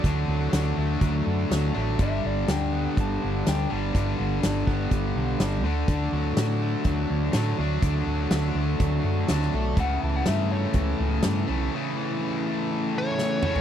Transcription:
<<
  \new Staff \with { instrumentName = "Electric slide guitar" } { \time 4/4 \key d \major \tempo 4 = 123 r1 | e''8 d''8 g''4 a''4 g''8 r8 | r1 | r1 |
r1 | fis''8 a''16 fis''16 e''8 cis''4 r4. | r1 | }
  \new Staff \with { instrumentName = "Lead electric guitar" } { \time 4/4 \key d \major r1 | r1 | r1 | r1 |
r1 | r1 | r2 r8 cis''4. | }
  \new Staff \with { instrumentName = "Distorted electric guitar" } { \clef bass \time 4/4 \key d \major <d a d'>2.~ <d a d'>8 <d a d'>8 | <g, d g>2.~ <g, d g>8 <g, d g>8 | <g, d g>2.~ <g, d g>8 <d a d'>8~ | <d a d'>2. <d a d'>8 <d a d'>8~ |
<d a d'>2. <d a d'>8 r8 | <a, e a>2.~ <a, e a>8 <a, e a>8 | <a, e a>2.~ <a, e a>8 <a, e a>8 | }
  \new Staff \with { instrumentName = "Overdriven electric guitar" } { \clef bass \time 4/4 \key d \major <d fis d'>8 fis8 d8 a8 fis8 d8 fis8 d'8 | g,8 d8 d8 b8 g8 d8 g8 d'8 | g,8 d8 d8 b8 g8 d8 g8 d8 | d8 fis8 d8 a8 fis8 d8 fis8 d'8 |
d8 fis8 d8 a8 fis8 d8 fis8 d'8 | cis8 e8 cis8 a8 e8 cis8 e8 cis'8 | cis8 e8 cis8 a8 e8 cis8 e8 cis'8 | }
  \new Staff \with { instrumentName = "Fingered electric bass" } { \clef bass \time 4/4 \key d \major d,8 d,8 d,8 d,8 d,8 fis,8 d,8 a,,8 | g,,8 g,,8 d,4 g,,8 g,,8 d,8 g,,8 | g,,8 g,,8 g,,8 g,,8 g,,8 b,,8 g,,8 d,8 | d,8 d,8 a,4 d,8 d,8 a,8 d,8 |
d,8 d,8 d,8 d,8 d,8 fis,8 d,8 b,,8 | cis,8 cis,8 g,4 cis,8 cis,8 g,8 b,,8 | r1 | }
  \new DrumStaff \with { instrumentName = "Drums" } \drummode { \time 4/4 <hh bd>4 <hh sn>4 <hh bd>4 <hh sn>4 | <hh bd>4 <hh sn>4 <hh bd>4 <hh sn>4 | <hh bd>4 <hh sn>8 bd8 <hh bd>4 <hh sn>4 | <hh bd>4 <hh sn>4 <hh bd>4 <hh sn>4 |
<hh bd>4 <hh sn>4 <hh bd>4 <hh sn>16 sn8. | <hh bd>4 <hh sn>4 <hh bd>4 <hh sn>4 | r4 r4 r4 sn8 toml16 tomfh16 | }
>>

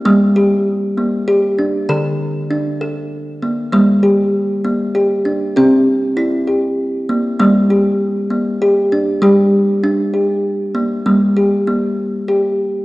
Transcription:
<<
  \new Staff \with { instrumentName = "Kalimba" } { \time 3/4 \key g \minor \tempo 4 = 98 bes8 g'4 bes8 g'8 d'8 | a'4 d'8 a'4 bes8 | bes8 g'4 bes8 g'8 d'8 | g'4 e'8 g'4 bes8 |
bes8 g'4 bes8 g'8 d'8 | g'4 d'8 g'4 bes8 | bes8 g'8 bes4 g'4 | }
  \new Staff \with { instrumentName = "Kalimba" } { \clef bass \time 3/4 \key g \minor g2 r4 | d2 r4 | g2 r4 | c'2 r4 |
g2 r4 | g2 r4 | g2 r4 | }
>>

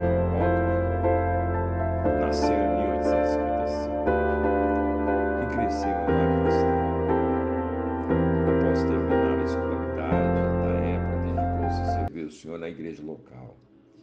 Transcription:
<<
  \new Staff \with { instrumentName = "Grand piano" } { \time 4/4 \key f \major \tempo 4 = 119 << { r2. a''8 e''8~ | e''8 r2. r8 | r2. f''8 g''8~ | g''8 r2. r8 |
r1 | r2 r8 f''8 g''8 f''8 | } \\ { <e' f' a' c''>8 r16 <e' f' a' c''>4 r16 <e' f' a' c''>4.~ <e' f' a' c''>16 r16 | <d' f' a' c''>8. <d' f' a' d''>4 r16 <d' f' a' c'' d''>4.~ <d' f' a' c'' d''>16 r16 | <d' f' g' b'>8. <d' f' g' b'>4 r16 <d' f' g' b'>4.~ <d' f' g' b'>16 r16 | <c' e' g' bes'>8. <c' e' g' bes'>4 r16 <c' e' g' a'>4.~ <c' e' g' a'>16 r16 |
<c' e' g' bes'>8. <c' e' g' bes'>4 r16 <c' e' g' bes'>4.~ <c' e' g' bes'>16 r16 | <c' f' a' c''>4.~ <c' f' a' c''>16 r2 r16 | } >> }
  \new Staff \with { instrumentName = "Grand piano" } { \clef bass \time 4/4 \key f \major <f,, f,>2.~ <f,, f,>8 r8 | <d, d>1 | <d, d>1 | <e, e>1 |
<e, e>1 | <f,, f,>1 | }
>>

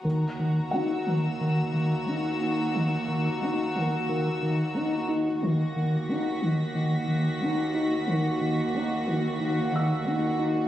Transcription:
<<
  \new Staff \with { instrumentName = "Violin section" } { \time 4/4 \key ees \phrygian \tempo 4 = 90 << { r4 fes'''2.~ | fes'''2.~ fes'''8 r8 | r4 ces''''2.~ | ces''''2.~ ces''''8 r8 | } \\ { bes''1~ | bes''2.~ bes''8 r8 | bes'''1~ | bes'''2.~ bes'''8 r8 | } >> }
  \new Staff \with { instrumentName = "Felt piano" } { \time 4/4 \key ees \phrygian r4 <ges' ges''>2. | r1 | r1 | r2 r8 fes'''4. | }
  \new Staff \with { instrumentName = "Violin section" } { \time 4/4 \key ees \phrygian ges'1~ | ges'1 | ges'1~ | ges'1 | }
  \new Staff \with { instrumentName = "Analog synth bass" } { \clef bass \time 4/4 \key ees \phrygian ees8 ees8 ees'8 ees8 ees8 ees8 ees'8 ees'8 | ees8 ees8 ees'8 ees8 ees8 ees8 ees'8 ees'8 | ees8 ees8 ees'8 ees8 ees8 ees8 ees'8 ees'8 | ees8 ees8 ees'8 ees8 ees8 ees8 ees'8 ees'8 | }
  \new Staff \with { instrumentName = "Cello section" } { \clef bass \time 4/4 \key ees \phrygian ees,1~ | ees,1 | ees,1~ | ees,1 | }
  \new Staff \with { instrumentName = "Double bass section" } { \clef bass \time 4/4 \key ees \phrygian ees,4 r2. | r1 | ees,4 r2. | r1 | }
>>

